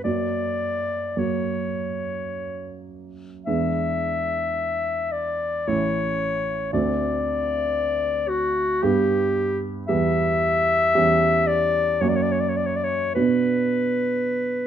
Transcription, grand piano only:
0.04 1.13 F#2 soft
0.04 1.13 F#3 soft
0.04 1.14 A#3 soft
0.04 1.14 F#4 soft
1.17 3.43 F#2 soft
1.17 3.43 F#3 soft
1.17 3.43 A#3 soft
1.17 3.43 F#4 soft
3.47 5.64 E2 soft
3.47 5.64 G#3 soft
3.47 5.64 B3 soft
3.47 5.64 D4 soft
5.67 6.69 A1 soft
5.67 6.69 A3 soft
5.67 6.70 C#4 soft
5.67 6.70 E4 soft
6.73 8.79 D2 soft
6.73 8.79 A3 soft
6.73 8.79 C4 soft
6.73 8.79 F#4 soft
8.83 9.86 G2 medium
8.83 9.86 G3 soft
8.83 9.86 B3 soft
8.83 9.86 G4 soft
9.89 10.92 E2 medium
9.89 10.92 G3 soft
9.89 10.93 B3 soft
9.89 10.93 G4 soft
10.95 11.98 E2 soft
10.95 11.98 G3 soft
10.95 11.98 C#4 soft
10.95 11.98 G4 soft
12.01 13.13 F#2 soft
12.01 13.13 A#3 soft
12.01 13.13 C#4 soft
12.01 13.13 F#4 soft
13.16 14.66 B2 soft
13.16 14.66 B3 soft
13.16 14.66 D4 soft
13.16 14.66 F#4 soft

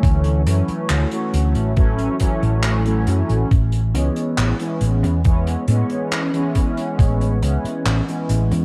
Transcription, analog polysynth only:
0.00 0.41 E3 loud
0.00 0.41 F#3 medium
0.00 0.42 A3 medium
0.00 0.42 C#4 loud
0.46 1.07 E3 medium
0.46 1.07 F#3 medium
0.46 1.07 A3 medium
0.46 1.07 C#4 medium
1.11 1.72 E3 medium
1.11 1.72 F#3 medium
1.11 1.72 A3 medium
1.11 1.72 C#4 medium
1.77 2.15 E3 medium
1.77 2.15 F#3 medium
1.77 2.16 A3 medium
1.77 2.16 C#4 loud
2.20 2.81 E3 medium
2.20 2.81 F#3 medium
2.20 2.81 A3 medium
2.20 2.81 C#4 loud
2.85 3.48 E3 medium
2.85 3.48 F#3 medium
2.85 3.48 A3 medium
2.85 3.49 C#4 loud
3.94 4.54 E3 medium
3.94 4.55 G#3 medium
3.94 4.55 B3 medium
3.94 4.55 C#4 medium
4.59 5.19 E3 medium
4.59 5.20 G#3 medium
4.59 5.20 B3 medium
4.59 5.20 C#4 medium
5.24 5.63 E3 medium
5.24 5.63 G#3 medium
5.24 5.64 B3 medium
5.24 5.64 C#4 loud
5.68 6.28 E3 medium
5.68 6.29 G#3 medium
5.68 6.29 B3 medium
5.68 6.29 C#4 loud
6.33 7.37 E3 medium
6.33 7.37 G#3 medium
6.33 7.38 B3 medium
6.33 7.38 C#4 loud
7.42 8.02 E3 medium
7.42 8.02 G#3 medium
7.42 8.03 B3 medium
7.42 8.03 C#4 medium
8.08 8.65 E3 medium
8.08 8.65 G#3 medium
8.08 8.65 B3 medium
8.08 8.65 C#4 medium

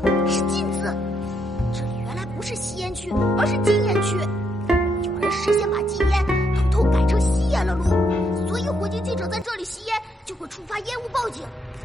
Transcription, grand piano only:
0.03 3.17 G3 medium
0.03 3.17 C#4 soft
0.03 3.16 F4 soft
0.03 3.17 C5 medium
3.11 6.27 G#3 soft
3.11 6.29 C4 soft
3.18 6.31 F4 soft
3.18 6.32 A#4 medium
6.79 7.84 F#3 soft
6.79 7.88 C4 soft
6.79 7.85 D#4 soft
6.84 7.89 A#4 soft
7.85 9.42 F#3 soft
7.85 9.42 D#4 soft
7.85 9.42 F4 soft
7.91 9.42 A4 medium
8.68 9.30 D#5 soft
9.07 9.42 C5 soft

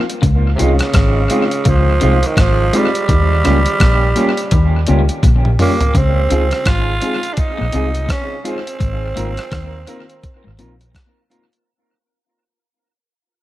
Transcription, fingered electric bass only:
0.24 0.56 C#2 loud
0.61 0.79 C2 medium
0.95 1.27 G#1 loud
1.67 1.98 C#2 loud
2.03 2.22 C2 medium
2.38 2.70 G#1 loud
3.10 3.41 D#2 loud
3.46 3.65 C#2 medium
3.81 4.13 A#1 loud
4.53 4.84 D#2 loud
4.89 5.08 C#2 medium
5.24 5.56 A#1 medium
5.96 6.27 C#2 loud
6.31 6.50 C#2 loud
6.67 6.98 G#1 medium
7.61 7.73 A#1 medium
7.74 8.06 C2 loud
8.81 9.13 G#1 loud
9.18 9.37 G#1 loud
9.53 9.84 D#2 loud
10.47 10.59 G#1 medium
10.61 10.92 A#1 medium

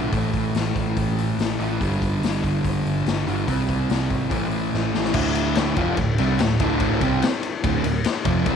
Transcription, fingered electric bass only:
0.13 0.31 A1 medium
0.34 0.52 A1 medium
0.55 0.72 A1 medium
0.76 0.93 A1 medium
0.97 1.32 A1 medium
1.39 1.56 A1 medium
1.59 1.77 A1 medium
1.81 1.98 G1 medium
2.02 2.19 G1 medium
2.22 2.40 G1 medium
2.44 2.61 G1 medium
2.65 2.82 G1 medium
2.85 3.03 G1 medium
3.06 3.24 G1 medium
3.27 3.45 G1 medium
3.48 3.65 C2 medium
3.69 3.86 C2 medium
3.89 4.07 C2 medium
4.11 4.28 G#1 medium
4.31 4.66 A1 medium
4.74 4.91 A1 medium
4.94 5.12 A1 medium
5.14 5.73 D1 medium
5.77 5.97 F1 medium
5.97 6.17 D1 medium
6.19 6.38 C2 loud
6.40 6.59 D1 medium
6.60 6.99 D1 medium
7.01 7.21 C2 loud
7.64 7.83 D1 loud
7.84 8.03 D1 medium
8.25 8.45 F1 loud
8.46 8.55 C2 medium

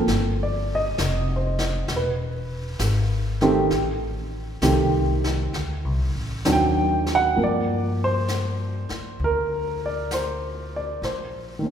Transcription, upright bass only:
0.07 0.95 G1 medium
0.99 1.86 F1 medium
1.89 2.77 E1 medium
2.79 3.68 G#1 medium
3.71 4.59 A1 medium
4.62 5.50 C2 medium
5.53 5.84 D2 medium
5.84 6.14 C2 medium
6.15 6.43 A1 medium
6.45 7.34 D#2 medium
7.37 8.86 G2 medium
8.91 muted upright bass stroke soft
9.20 10.98 D2 medium
11.02 11.71 A#1 medium

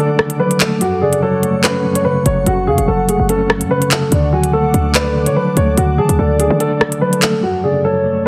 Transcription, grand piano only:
0.00 0.37 A4 medium
0.40 0.56 B4 medium
0.60 0.77 A4 medium
0.81 0.97 F#4 medium
1.02 1.18 G#4 medium
1.23 1.61 A4 medium
1.64 1.93 B4 medium
1.95 2.03 C#5 medium
2.05 2.21 B4 medium
2.26 2.42 C#5 medium
2.47 2.63 F#4 medium
2.67 2.84 G#4 medium
2.88 3.04 A4 medium
3.09 3.25 G#4 medium
3.30 3.68 A4 medium
3.71 3.87 B4 medium
3.91 4.08 A4 medium
4.13 4.29 D4 medium
4.33 4.49 F#4 medium
4.53 4.92 A4 medium
4.95 5.25 B4 loud
5.27 5.34 C#5 medium
5.36 5.53 B4 medium
5.57 5.73 C#5 medium
5.77 5.94 F#4 medium
5.98 6.15 G#4 medium
6.19 6.35 A4 medium
6.40 6.56 G#4 medium
6.60 6.99 A4 medium
7.01 7.18 B4 medium
7.22 7.39 A4 medium
7.43 7.59 F#4 medium
7.64 7.80 G#4 medium
7.85 8.23 A4 medium

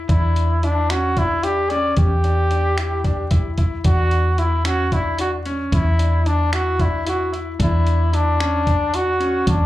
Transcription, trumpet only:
0.10 0.66 E4 medium
0.64 0.91 D4 medium
0.90 1.20 F#4 medium
1.18 1.45 E4 medium
1.44 1.72 G4 medium
1.70 1.97 D5 medium
1.97 3.54 G4 medium
3.86 4.41 F#4 medium
4.39 4.65 E4 medium
4.66 4.95 F#4 medium
4.93 5.19 E4 medium
5.20 5.32 F#4 medium
5.74 6.29 E4 medium
6.27 6.53 D4 medium
6.54 6.82 F#4 medium
6.81 7.07 E4 medium
7.07 7.32 F#4 medium
7.62 8.16 E4 medium
8.14 8.96 D4 medium
8.95 9.48 F#4 medium
9.49 9.65 D4 medium

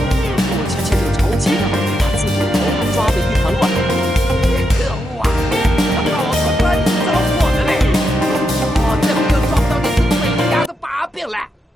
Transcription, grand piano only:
0.00 0.94 C4 medium
0.00 0.94 D#4 medium
0.00 0.92 G4 medium
0.00 0.94 A4 medium
0.00 0.93 A#4 loud
0.00 0.40 C5 medium
0.92 1.54 D4 medium
0.92 1.54 F4 medium
0.92 1.54 G4 medium
0.92 1.54 A#4 medium
1.73 2.25 D4 medium
1.73 2.25 F4 medium
1.73 2.25 G4 medium
1.73 2.25 C5 medium
2.40 2.92 D4 medium
2.40 2.92 F4 medium
2.40 2.93 G4 medium
2.40 2.93 A#4 medium
3.08 3.60 C4 medium
3.08 3.60 F4 medium
3.08 3.60 A#4 medium
3.08 3.60 C5 medium
3.75 3.86 C4 medium
3.75 3.86 F4 medium
3.75 3.86 A#4 medium
3.75 3.86 C5 medium
3.89 4.70 C4 medium
3.89 4.70 F4 medium
3.89 4.71 A#4 medium
3.89 4.71 C5 medium
5.24 5.45 A#3 medium
5.24 5.45 D#4 medium
5.24 5.45 G4 medium
5.24 5.45 A#4 medium
5.51 5.92 A#3 medium
5.51 5.93 D#4 medium
5.51 5.93 G4 medium
5.51 5.93 A5 medium
6.05 6.47 A#3 medium
6.05 6.47 D#4 medium
6.05 6.47 G4 medium
6.05 6.47 A4 medium
6.59 6.90 A#3 medium
6.59 6.91 D#4 medium
6.59 6.91 G4 medium
6.59 6.91 A#4 medium
6.99 7.31 A#3 medium
6.99 7.31 D#4 medium
6.99 7.31 G4 medium
6.99 7.31 C5 medium
7.40 7.61 D4 medium
7.40 7.61 D#4 medium
7.40 7.61 G4 medium
7.40 7.62 C5 medium
7.67 8.09 D4 medium
7.67 8.09 D#4 medium
7.67 8.09 G4 medium
7.67 8.09 C5 medium
8.21 8.63 D4 medium
8.21 8.63 D#4 medium
8.21 8.63 G4 medium
8.21 8.63 C5 loud
8.75 9.06 D4 medium
8.75 9.07 D#4 medium
8.75 9.07 G4 medium
8.75 9.07 A4 loud
9.16 9.47 D4 loud
9.16 9.47 D#4 medium
9.16 9.47 G4 medium
9.16 9.48 C5 medium
9.56 9.77 A#3 medium
9.56 9.77 D4 medium
9.56 9.78 F4 medium
9.56 9.78 A#4 loud
9.83 10.25 A#3 medium
9.83 10.25 D4 medium
9.83 10.25 F4 medium
9.83 10.26 A#4 medium
10.38 10.66 A#3 medium
10.38 10.44 C#4 medium
10.38 10.66 F4 medium
10.38 10.66 C5 medium
10.44 10.66 D4 medium

